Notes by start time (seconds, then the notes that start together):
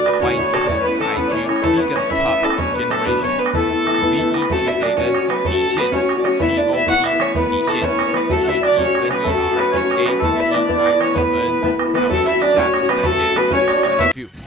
Already playing: D4
0.04 D3 A3 D4 F#4 B4, bodhran
0.08 B4
0.13 bodhran
0.20 D2 A2 D3 A3 C#4 D4 F#4 C#5, bodhran
0.37 D3 A3 B3 D4 F#4, bodhran
0.52 D3 A3 D4 F#4 A4, bodhran
0.61 D5, bodhran
0.67 A2 E3 A3 C#4 E4 C#5, bodhran
0.82 B3 C#4 E4 B4
0.87 A3
1.00 E3 A3 C#4 E4 A4, bodhran
1.14 A2 E3 A3 B3 C#4 E4 B4, bodhran
1.28 E3 C#4 C#5 D5
1.32 A3 C#4 E4 C#5, bodhran
1.43 C#5 D5
1.47 A3 C#4 E4 C#5, bodhran
1.56 bodhran
1.62 A2 E3 A3 C#4 E4 A4, bodhran
1.76 B3 E4 B4 C#5
1.80 A3 C#4 B4
1.94 E3 A3 C#4 E4 C#5, bodhran
2.09 A2 E3 A3 C#4 E4 E5, bodhran
2.13 E5
2.26 E3 A3 B3 C#4 E4, bodhran
2.41 A3 C#4 E4 A4, bodhran
2.50 bodhran
2.55 B2 F#3 A3 B3 C#4 D4 C#5, bodhran
2.72 B3 D4 B4
2.77 A3
2.89 F#3 A3 B3 D4 A4, bodhran
3.04 B2 F#3 A3 B3 D4 B4, bodhran
3.21 F#3 A3 B3 C#4 D4 C#5, bodhran
3.37 A3 B3 D4 B4
3.46 bodhran
3.53 A2 E3 A3 B3 E4 A4, bodhran
3.70 A3 B3 E4
3.85 E3 A3 B3 E4, bodhran
3.94 bodhran
4.01 A2 E3 A3 B3 E4, bodhran
4.18 E3 A3 B3 E4, bodhran
4.33 A3 B3 E4 B4, bodhran
4.42 bodhran
4.50 F#3 A3 C#4 F#4 A4, bodhran
4.58 A3 C#4 F#4, bodhran
4.66 E4 E5, bodhran
4.74 A3 C#4 F#4
4.81 F#3 A3 C#4 D4 F#4 D5, bodhran
4.96 F#3 A3 C#4 F#4 C#5, bodhran
5.04 A3 C#4 F#4
5.14 bodhran
5.21 A3 C#4 F#4
5.28 F#3 A3 B3 C#4 F#4 B4, bodhran
5.44 F#3 A3 C#4 F#4 A4, bodhran
5.52 A3 C#4 F#4, bodhran
5.62 bodhran
5.69 A3 C#4 F#4
5.77 F#3 A3 B3 C#4 F#4 B4, bodhran
5.92 F#3 A3 C#4 F#4 C#5, bodhran
6.00 A3 C#4 F#4
6.09 bodhran
6.15 A3 C#4 F#4
6.20 F#3 A3 D5
6.24 C#4 F#4 C#5, bodhran
6.39 A2 E3 A3 B3 E4 E5, bodhran
6.47 A3 B3 E4, bodhran
6.56 D4 D5, bodhran
6.63 A3 B3 E4
6.71 E3 A3 B3 E4
6.75 E5
6.86 A2 E3 A3 B3 E4 F#4, bodhran
6.90 F#5
6.97 B3
7.04 E4 E5, bodhran
7.11 A3 B3 E4
7.19 E3 A3 B3 C#4 E4 C#5, bodhran
7.34 A2 E3 A3 B3 E4 B4, bodhran
7.42 A3 B3 E4, bodhran
7.52 bodhran
7.58 A3 B3 E4
7.65 E3 A3 B3 E4 A4, bodhran
7.81 A2 E3 A3 B3 C#4 E4 C#5, bodhran
7.88 A3 B3 E4
7.99 C#4, bodhran
8.05 A3 B3 E4
8.12 E3 A3 B3 E4, bodhran
8.17 B4
8.28 F#3 A3 C#4 F#4 A4, bodhran
8.33 F#4 A4
8.38 A3 C#4
8.43 E5 F#5, bodhran
8.48 E4 E5
8.52 A3 C#4 F#4
8.58 F#3 A3 C#4 D5 E5
8.63 D4 F#4 D5, bodhran
8.76 F#3 A3 C#4 F#4 C#5, bodhran
8.81 C#4 F#4 C#5
8.86 A3 C#4
8.95 bodhran
9.00 A3 C#4 F#4 C#5
9.07 F#3 A3 C#4 F#4 B4, bodhran
9.12 B3 B4
9.23 F#3 A3 C#4 F#4 A4, bodhran
9.27 A3 A4
9.33 A3 C#4 F#4
9.44 bodhran
9.49 A3 C#4 F#4
9.55 F#3 A3 B3 C#4 B4, bodhran
9.59 F#4 B4
9.71 F#3 A3 C#4 F#4 C#5, bodhran
9.76 C#5
9.82 A3 C#4 F#4
9.90 C#4, bodhran
9.97 A3 C#4 F#4
10.04 F#3 A3 B3 C#4 B4, bodhran
10.08 F#4 B4
10.19 A2 E3 A3 A4, bodhran
10.23 A3 B3 E4 A4
10.29 A3 B3 E4, bodhran
10.35 E4 E5
10.39 E5, bodhran
10.45 A3 B3 E4
10.51 E3 A3 B3 D4 D5, bodhran
10.55 E4 D5
10.68 A2 E3 A3 B3 E4, bodhran
10.76 A3 B3 E4
10.86 bodhran
10.92 A3 B3 E4
10.98 E3 A3 B3 C#4 E4 C#5, bodhran
11.13 A2 E3 A3 B3 E4 B4, bodhran
11.18 B4
11.22 A3 B3 E4, bodhran
11.33 bodhran
11.39 A3 B3 E4
11.46 E3 A3 B3 E4
11.62 A2 E3 A3 B3 E4, bodhran
11.70 A3 B3 E4
11.79 bodhran
11.85 A3 B3 E4
11.93 E3 A3 B3 E4 B4, bodhran
12.08 F#3 A3 C#4 F#4 A4, bodhran
12.17 A3 C#4 F#4
12.25 E4 E5, bodhran
12.33 A3 C#4 F#4
12.41 F#3 A3 C#4 D4 F#4 D5, bodhran
12.56 F#3 A3 C#4 F#4 C#5, bodhran
12.64 A3 F#4
12.74 bodhran
12.81 A3 C#4 F#4
12.88 F#3 A3 B3 C#4 F#4 B4, bodhran
13.03 F#3 A3 C#4 F#4 A4, bodhran
13.12 A3 C#4 F#4, bodhran
13.20 bodhran
13.28 A3 C#4 F#4
13.35 F#3 A3 B3 C#4 F#4 B4, bodhran
13.51 F#3 A3 C#4 F#4 C#5, bodhran
13.59 A3 C#4 F#4
13.68 D4, bodhran
13.76 A3 C#4 F#4
13.83 F#3 A3 C#4 F#4 C#5, bodhran
13.98 A2 E3 A3 B3 E4 E5, bodhran
14.06 A3 E4, bodhran